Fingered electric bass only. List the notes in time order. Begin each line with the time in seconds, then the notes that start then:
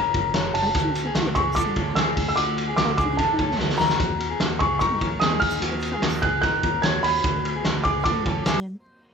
0.14 F#1
0.34 F#1
0.55 F#1
0.75 D2
1.15 D2
1.36 C#2
1.76 D2
1.96 D2
2.17 D2
2.37 D2
2.78 D2
2.98 C#2
3.39 D2
3.59 D2
3.79 D2
4.00 D#2
4.40 D#2
4.61 C#2
5.01 D#2
5.21 D#2
5.42 D#2
5.62 D#2
6.02 D#2
6.23 C#2
6.63 D#2
6.83 D#2
7.04 D#2
7.24 D2
7.65 D2
7.85 C#2
8.26 D2
8.46 D2